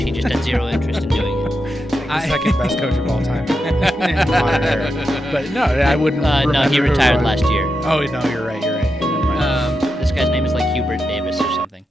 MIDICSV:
0, 0, Header, 1, 8, 480
1, 0, Start_track
1, 0, Key_signature, 5, "minor"
1, 0, Tempo, 789474
1, 671, Time_signature, 4, 2, 24, 8
1, 7082, End_track
2, 0, Start_track
2, 0, Title_t, "Clean electric guitar"
2, 0, Program_c, 0, 27
2, 0, Note_on_c, 0, 67, 68
2, 416, Note_off_c, 0, 67, 0
2, 677, Note_on_c, 0, 71, 82
2, 1398, Note_off_c, 0, 71, 0
2, 1400, Note_on_c, 0, 73, 94
2, 1634, Note_off_c, 0, 73, 0
2, 1637, Note_on_c, 0, 75, 104
2, 2124, Note_off_c, 0, 75, 0
2, 2126, Note_on_c, 0, 71, 79
2, 2574, Note_off_c, 0, 71, 0
2, 2607, Note_on_c, 0, 71, 76
2, 3055, Note_off_c, 0, 71, 0
2, 4522, Note_on_c, 0, 73, 77
2, 5213, Note_off_c, 0, 73, 0
2, 5244, Note_on_c, 0, 75, 78
2, 5461, Note_off_c, 0, 75, 0
2, 5483, Note_on_c, 0, 73, 80
2, 5719, Note_off_c, 0, 73, 0
2, 5722, Note_on_c, 0, 75, 102
2, 6195, Note_off_c, 0, 75, 0
2, 6203, Note_on_c, 0, 75, 97
2, 6442, Note_off_c, 0, 75, 0
2, 6445, Note_on_c, 0, 78, 111
2, 6685, Note_off_c, 0, 78, 0
2, 6687, Note_on_c, 0, 75, 87
2, 6924, Note_off_c, 0, 75, 0
2, 6927, Note_on_c, 0, 73, 85
2, 7082, Note_off_c, 0, 73, 0
2, 7082, End_track
3, 0, Start_track
3, 0, Title_t, "Clean electric guitar"
3, 0, Program_c, 1, 27
3, 4182, Note_on_c, 1, 71, 77
3, 4271, Note_off_c, 1, 71, 0
3, 4277, Note_on_c, 1, 68, 80
3, 4409, Note_off_c, 1, 68, 0
3, 4424, Note_on_c, 1, 63, 74
3, 5114, Note_off_c, 1, 63, 0
3, 7082, End_track
4, 0, Start_track
4, 0, Title_t, "String machine"
4, 0, Program_c, 2, 50
4, 667, Note_on_c, 2, 83, 94
4, 669, Note_on_c, 2, 63, 79
4, 669, Note_on_c, 2, 78, 70
4, 670, Note_on_c, 2, 68, 75
4, 4246, Note_off_c, 2, 63, 0
4, 4246, Note_off_c, 2, 68, 0
4, 4246, Note_off_c, 2, 78, 0
4, 4273, Note_on_c, 2, 52, 81
4, 4276, Note_on_c, 2, 75, 81
4, 4277, Note_on_c, 2, 61, 93
4, 6165, Note_off_c, 2, 83, 0
4, 6173, Note_off_c, 2, 52, 0
4, 6174, Note_off_c, 2, 75, 0
4, 6175, Note_off_c, 2, 61, 0
4, 6191, Note_on_c, 2, 61, 92
4, 6191, Note_on_c, 2, 82, 101
4, 6192, Note_on_c, 2, 75, 79
4, 6193, Note_on_c, 2, 66, 81
4, 7082, Note_off_c, 2, 61, 0
4, 7082, Note_off_c, 2, 66, 0
4, 7082, Note_off_c, 2, 75, 0
4, 7082, Note_off_c, 2, 82, 0
4, 7082, End_track
5, 0, Start_track
5, 0, Title_t, "Grand piano"
5, 0, Program_c, 3, 0
5, 0, Control_c, 3, 64, 127
5, 0, Note_on_c, 3, 49, 67
5, 0, Note_on_c, 3, 52, 59
5, 0, Note_on_c, 3, 55, 57
5, 0, Note_on_c, 3, 58, 63
5, 0, Note_on_c, 3, 61, 77
5, 0, Note_on_c, 3, 64, 69
5, 199, Note_on_c, 3, 82, 68
5, 327, Note_off_c, 3, 82, 0
5, 340, Note_on_c, 3, 79, 60
5, 372, Note_off_c, 3, 49, 0
5, 374, Note_off_c, 3, 52, 0
5, 377, Note_off_c, 3, 55, 0
5, 379, Note_off_c, 3, 58, 0
5, 381, Note_off_c, 3, 64, 0
5, 428, Note_off_c, 3, 79, 0
5, 430, Note_on_c, 3, 49, 69
5, 436, Note_on_c, 3, 52, 66
5, 439, Note_on_c, 3, 75, 59
5, 440, Note_on_c, 3, 55, 64
5, 443, Note_on_c, 3, 58, 58
5, 448, Note_off_c, 3, 61, 0
5, 448, Note_on_c, 3, 61, 76
5, 641, Note_off_c, 3, 49, 0
5, 644, Note_off_c, 3, 52, 0
5, 646, Note_off_c, 3, 55, 0
5, 648, Note_off_c, 3, 58, 0
5, 650, Note_off_c, 3, 61, 0
5, 658, Note_off_c, 3, 75, 0
5, 674, Note_on_c, 3, 51, 65
5, 678, Note_on_c, 3, 54, 61
5, 680, Control_c, 3, 64, 0
5, 682, Note_on_c, 3, 56, 70
5, 685, Note_on_c, 3, 59, 60
5, 688, Note_on_c, 3, 61, 77
5, 783, Control_c, 3, 64, 127
5, 1506, Note_off_c, 3, 51, 0
5, 1508, Note_off_c, 3, 54, 0
5, 1510, Note_off_c, 3, 56, 0
5, 1512, Note_off_c, 3, 59, 0
5, 1513, Note_off_c, 3, 61, 0
5, 1633, Note_on_c, 3, 51, 72
5, 1636, Note_on_c, 3, 54, 62
5, 1638, Note_on_c, 3, 56, 68
5, 1645, Note_on_c, 3, 59, 65
5, 1647, Note_on_c, 3, 61, 80
5, 2466, Note_off_c, 3, 51, 0
5, 2467, Note_off_c, 3, 54, 0
5, 2468, Note_off_c, 3, 56, 0
5, 2472, Note_off_c, 3, 59, 0
5, 2473, Note_off_c, 3, 61, 0
5, 2586, Note_on_c, 3, 51, 65
5, 2590, Note_on_c, 3, 54, 63
5, 2596, Note_on_c, 3, 56, 69
5, 2599, Note_on_c, 3, 59, 69
5, 2604, Note_on_c, 3, 61, 78
5, 3422, Note_off_c, 3, 51, 0
5, 3424, Note_off_c, 3, 54, 0
5, 3427, Note_off_c, 3, 56, 0
5, 3429, Note_off_c, 3, 59, 0
5, 3431, Note_off_c, 3, 61, 0
5, 3552, Note_on_c, 3, 51, 92
5, 3556, Note_on_c, 3, 54, 78
5, 3561, Note_on_c, 3, 58, 73
5, 3566, Note_on_c, 3, 59, 78
5, 3569, Note_on_c, 3, 63, 98
5, 4266, Note_off_c, 3, 54, 0
5, 4269, Note_on_c, 3, 52, 85
5, 4271, Note_off_c, 3, 51, 0
5, 4272, Note_off_c, 3, 59, 0
5, 4275, Note_off_c, 3, 63, 0
5, 4275, Note_on_c, 3, 54, 91
5, 4276, Note_off_c, 3, 58, 0
5, 4276, Note_on_c, 3, 56, 76
5, 4280, Control_c, 3, 64, 0
5, 4281, Note_on_c, 3, 59, 82
5, 4284, Note_on_c, 3, 63, 102
5, 4399, Control_c, 3, 64, 127
5, 5104, Note_off_c, 3, 52, 0
5, 5107, Note_off_c, 3, 54, 0
5, 5107, Note_off_c, 3, 56, 0
5, 5110, Note_off_c, 3, 59, 0
5, 5111, Note_off_c, 3, 63, 0
5, 5472, Note_on_c, 3, 52, 75
5, 5477, Note_on_c, 3, 54, 69
5, 5479, Note_on_c, 3, 56, 68
5, 5482, Note_on_c, 3, 59, 68
5, 5487, Note_on_c, 3, 61, 63
5, 5526, Note_off_c, 3, 61, 0
5, 5527, Note_on_c, 3, 63, 84
5, 6183, Note_off_c, 3, 54, 0
5, 6188, Note_off_c, 3, 56, 0
5, 6192, Note_off_c, 3, 52, 0
5, 6192, Note_on_c, 3, 54, 72
5, 6197, Note_off_c, 3, 59, 0
5, 6197, Note_on_c, 3, 56, 64
5, 6199, Note_off_c, 3, 63, 0
5, 6200, Control_c, 3, 64, 0
5, 6203, Note_on_c, 3, 58, 68
5, 6207, Note_on_c, 3, 61, 74
5, 6208, Note_on_c, 3, 63, 89
5, 6298, Control_c, 3, 64, 127
5, 7025, Note_off_c, 3, 54, 0
5, 7028, Note_off_c, 3, 56, 0
5, 7031, Note_off_c, 3, 58, 0
5, 7033, Note_off_c, 3, 61, 0
5, 7033, Note_off_c, 3, 63, 0
5, 7082, End_track
6, 0, Start_track
6, 0, Title_t, "Fingered electric bass"
6, 0, Program_c, 4, 33
6, 0, Note_on_c, 4, 37, 70
6, 71, Note_off_c, 4, 37, 0
6, 100, Note_on_c, 4, 37, 73
6, 177, Note_off_c, 4, 37, 0
6, 199, Note_on_c, 4, 39, 78
6, 311, Note_off_c, 4, 39, 0
6, 437, Note_on_c, 4, 39, 73
6, 630, Note_off_c, 4, 39, 0
6, 675, Note_on_c, 4, 32, 91
6, 1511, Note_off_c, 4, 32, 0
6, 1879, Note_on_c, 4, 35, 86
6, 2071, Note_off_c, 4, 35, 0
6, 2256, Note_on_c, 4, 34, 95
6, 2335, Note_off_c, 4, 34, 0
6, 2497, Note_on_c, 4, 39, 100
6, 2575, Note_off_c, 4, 39, 0
6, 2597, Note_on_c, 4, 32, 86
6, 3432, Note_off_c, 4, 32, 0
6, 3797, Note_on_c, 4, 35, 84
6, 3990, Note_off_c, 4, 35, 0
6, 4177, Note_on_c, 4, 34, 88
6, 4255, Note_off_c, 4, 34, 0
6, 4279, Note_on_c, 4, 37, 87
6, 5172, Note_off_c, 4, 37, 0
6, 5718, Note_on_c, 4, 37, 84
6, 5910, Note_off_c, 4, 37, 0
6, 6100, Note_on_c, 4, 40, 88
6, 6177, Note_off_c, 4, 40, 0
6, 6204, Note_on_c, 4, 39, 92
6, 7082, Note_off_c, 4, 39, 0
6, 7082, End_track
7, 0, Start_track
7, 0, Title_t, "Muted fingered electric bass strokes"
7, 2118, Note_on_c, 9, 29, 43
7, 2179, Note_off_c, 9, 29, 0
7, 4039, Note_on_c, 9, 29, 45
7, 4100, Note_off_c, 9, 29, 0
7, 5961, Note_on_c, 9, 29, 47
7, 6022, Note_off_c, 9, 29, 0
7, 7082, End_track
8, 0, Start_track
8, 0, Title_t, "Drums"
8, 195, Note_on_c, 9, 42, 62
8, 210, Note_on_c, 9, 38, 99
8, 216, Note_on_c, 9, 39, 83
8, 256, Note_off_c, 9, 42, 0
8, 271, Note_off_c, 9, 38, 0
8, 277, Note_off_c, 9, 39, 0
8, 335, Note_on_c, 9, 36, 82
8, 395, Note_off_c, 9, 36, 0
8, 440, Note_on_c, 9, 42, 55
8, 501, Note_off_c, 9, 42, 0
8, 671, Note_on_c, 9, 36, 120
8, 680, Note_on_c, 9, 42, 93
8, 732, Note_off_c, 9, 36, 0
8, 741, Note_off_c, 9, 42, 0
8, 918, Note_on_c, 9, 42, 54
8, 979, Note_off_c, 9, 42, 0
8, 1066, Note_on_c, 9, 42, 44
8, 1126, Note_off_c, 9, 42, 0
8, 1152, Note_on_c, 9, 42, 85
8, 1171, Note_on_c, 9, 38, 123
8, 1177, Note_on_c, 9, 39, 90
8, 1213, Note_off_c, 9, 42, 0
8, 1232, Note_off_c, 9, 38, 0
8, 1238, Note_off_c, 9, 39, 0
8, 1399, Note_on_c, 9, 42, 63
8, 1460, Note_off_c, 9, 42, 0
8, 1526, Note_on_c, 9, 36, 97
8, 1536, Note_on_c, 9, 42, 46
8, 1587, Note_off_c, 9, 36, 0
8, 1596, Note_off_c, 9, 42, 0
8, 1641, Note_on_c, 9, 42, 72
8, 1702, Note_off_c, 9, 42, 0
8, 1771, Note_on_c, 9, 36, 76
8, 1832, Note_off_c, 9, 36, 0
8, 1876, Note_on_c, 9, 42, 61
8, 1937, Note_off_c, 9, 42, 0
8, 2111, Note_on_c, 9, 42, 73
8, 2126, Note_on_c, 9, 38, 107
8, 2132, Note_on_c, 9, 39, 95
8, 2172, Note_off_c, 9, 42, 0
8, 2187, Note_off_c, 9, 38, 0
8, 2193, Note_off_c, 9, 39, 0
8, 2253, Note_on_c, 9, 36, 88
8, 2313, Note_off_c, 9, 36, 0
8, 2356, Note_on_c, 9, 42, 66
8, 2417, Note_off_c, 9, 42, 0
8, 2594, Note_on_c, 9, 42, 92
8, 2655, Note_off_c, 9, 42, 0
8, 2834, Note_on_c, 9, 42, 56
8, 2895, Note_off_c, 9, 42, 0
8, 2983, Note_on_c, 9, 42, 42
8, 3044, Note_off_c, 9, 42, 0
8, 3071, Note_on_c, 9, 42, 80
8, 3090, Note_on_c, 9, 38, 111
8, 3096, Note_on_c, 9, 39, 93
8, 3131, Note_off_c, 9, 42, 0
8, 3151, Note_off_c, 9, 38, 0
8, 3157, Note_off_c, 9, 39, 0
8, 3320, Note_on_c, 9, 42, 60
8, 3381, Note_off_c, 9, 42, 0
8, 3445, Note_on_c, 9, 36, 87
8, 3454, Note_on_c, 9, 42, 48
8, 3506, Note_off_c, 9, 36, 0
8, 3514, Note_off_c, 9, 42, 0
8, 3542, Note_on_c, 9, 36, 84
8, 3562, Note_on_c, 9, 42, 69
8, 3603, Note_off_c, 9, 36, 0
8, 3623, Note_off_c, 9, 42, 0
8, 3794, Note_on_c, 9, 36, 82
8, 3798, Note_on_c, 9, 42, 59
8, 3855, Note_off_c, 9, 36, 0
8, 3859, Note_off_c, 9, 42, 0
8, 4034, Note_on_c, 9, 42, 68
8, 4049, Note_on_c, 9, 38, 122
8, 4055, Note_on_c, 9, 39, 91
8, 4094, Note_off_c, 9, 42, 0
8, 4110, Note_off_c, 9, 38, 0
8, 4115, Note_off_c, 9, 39, 0
8, 4173, Note_on_c, 9, 36, 91
8, 4234, Note_off_c, 9, 36, 0
8, 4276, Note_on_c, 9, 42, 64
8, 4337, Note_off_c, 9, 42, 0
8, 4510, Note_on_c, 9, 36, 123
8, 4517, Note_on_c, 9, 42, 97
8, 4571, Note_off_c, 9, 36, 0
8, 4578, Note_off_c, 9, 42, 0
8, 4756, Note_on_c, 9, 42, 61
8, 4817, Note_off_c, 9, 42, 0
8, 4906, Note_on_c, 9, 42, 46
8, 4966, Note_off_c, 9, 42, 0
8, 4991, Note_on_c, 9, 42, 76
8, 5011, Note_on_c, 9, 38, 117
8, 5016, Note_on_c, 9, 39, 84
8, 5052, Note_off_c, 9, 42, 0
8, 5071, Note_off_c, 9, 38, 0
8, 5077, Note_off_c, 9, 39, 0
8, 5238, Note_on_c, 9, 42, 65
8, 5299, Note_off_c, 9, 42, 0
8, 5367, Note_on_c, 9, 36, 91
8, 5377, Note_on_c, 9, 42, 45
8, 5427, Note_off_c, 9, 36, 0
8, 5438, Note_off_c, 9, 42, 0
8, 5484, Note_on_c, 9, 42, 69
8, 5545, Note_off_c, 9, 42, 0
8, 5613, Note_on_c, 9, 36, 79
8, 5674, Note_off_c, 9, 36, 0
8, 5723, Note_on_c, 9, 42, 62
8, 5784, Note_off_c, 9, 42, 0
8, 5958, Note_on_c, 9, 42, 68
8, 5974, Note_on_c, 9, 38, 108
8, 5979, Note_on_c, 9, 39, 100
8, 6019, Note_off_c, 9, 42, 0
8, 6035, Note_off_c, 9, 38, 0
8, 6040, Note_off_c, 9, 39, 0
8, 6096, Note_on_c, 9, 36, 85
8, 6157, Note_off_c, 9, 36, 0
8, 6201, Note_on_c, 9, 42, 62
8, 6261, Note_off_c, 9, 42, 0
8, 6441, Note_on_c, 9, 42, 99
8, 6502, Note_off_c, 9, 42, 0
8, 6680, Note_on_c, 9, 42, 54
8, 6741, Note_off_c, 9, 42, 0
8, 6914, Note_on_c, 9, 42, 75
8, 6933, Note_on_c, 9, 38, 110
8, 6939, Note_on_c, 9, 39, 86
8, 6974, Note_off_c, 9, 42, 0
8, 6994, Note_off_c, 9, 38, 0
8, 7000, Note_off_c, 9, 39, 0
8, 7082, End_track
0, 0, End_of_file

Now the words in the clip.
He just had zero interest in doing it. It's like the I- second best coach of all time in, in the modern era. But no, I wouldn't. Uh, no, he retired last year. Oh no, you're right. You're right. Never mind. Um, This guy's name is like Hubert Davis or something.